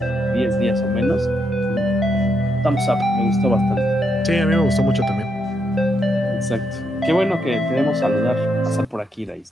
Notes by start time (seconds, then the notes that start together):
Already playing: E2 B2 G3
0.02 C5
1.02 B4
1.52 B4
1.77 D5
2.02 E5
2.77 F#5
3.02 G5
3.77 C5
4.02 D5
4.52 E5
5.02 G5
5.77 C5
6.02 A2 E3 C4 D5
7.02 E5
7.52 E5
7.77 D5
8.02 C5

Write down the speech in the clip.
10 días o menos. Thumbs up, me gustó bastante. Sí, a mí me gustó mucho también. Exacto. Qué bueno que te debemos saludar, pasar por aquí, Iraís.